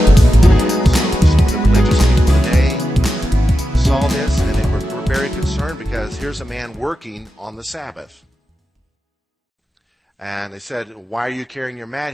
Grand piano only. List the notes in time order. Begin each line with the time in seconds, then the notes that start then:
Already playing: F#3 A3 B3 D#4 A4
0.43 F#3 B3 D#4 F#4
0.51 G#4
1.74 F#3 B3 D#4 G#4
2.27 E3 B3 C#4 G#4
3.85 E3 B3 C#4 G#4
4.38 E3 G#3 C#4 F#4
4.44 A3
5.95 E3 A3 C#4 F#4
6.74 E3 B3 D#4 G#4
8.06 E3 B3 D#4 G#4